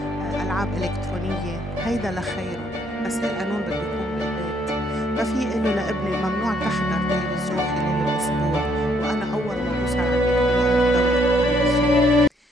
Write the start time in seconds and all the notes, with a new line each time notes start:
Already playing: G1 G2 D3 D4
0.32 D4 D5 G5
0.81 G2 D4 D5 G5
1.29 D4 D5 G5
1.77 D2 D4 D5 F#5
2.26 A#3 D4 A#4 D5 F#5
2.74 D2 D4 D5 F#5
3.22 D4 D5 F#5
3.70 D2 A3 D4 A4 D5 F#5
4.20 D4 D5 F#5
4.67 D2 D4 D5 F#5
5.16 D4 D5 F#5
5.64 D2 F#3 D4 F#4 D5 F#5
6.13 D4 D5 F#5
6.61 D2 D4 D5 F#5
7.09 D4 D5 F#5
7.57 D2 D3 D4 D5 F#5
8.06 D4 D5 F#5
8.54 D2 A3 D4 A4 D5 F#5
9.02 D4 D5 F#5
9.51 B1 B3 D4 B4 C#5 B5
11.44 D4 D5
11.94 E5